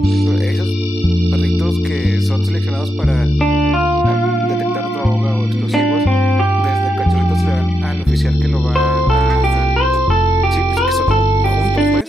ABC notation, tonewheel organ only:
X:1
M:12/8
L:1/8
Q:3/8=60
K:Gdor
V:1 name="Tonewheel organ"
[B,DFA]12 | [G,A,DF]12 | [CEFA]12 |]